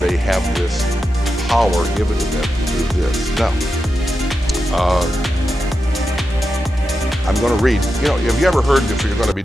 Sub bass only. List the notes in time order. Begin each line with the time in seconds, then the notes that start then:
0.09 A#1
0.44 A#1
0.56 A#1
0.79 A#1
1.03 A#1
1.15 A#1
1.26 A#1
1.38 A#1
1.50 A#1
1.73 A#1
1.85 A#1
1.97 D#1
2.32 D#1
2.43 D#1
2.67 D#1
2.90 D#1
3.02 D#1
3.14 D#1
3.25 D#1
3.37 D#2
3.61 D#1
3.72 D#2
3.84 F1
4.19 F1
4.31 F1
4.54 F1
4.78 F1
4.90 F1
5.01 F1
5.13 F1
5.25 F2
5.48 F1
5.60 F1
5.72 C2
6.07 C2
6.18 C2
6.42 C2
6.65 C2
6.77 C2
6.89 C2
7.01 C2
7.12 C2
7.36 C2
7.47 C2
7.59 A#1
7.94 A#1
8.06 A#1
8.29 A#1
8.53 A#1
8.64 A#1
8.76 A#1
8.88 A#1
9.00 A#1
9.23 A#1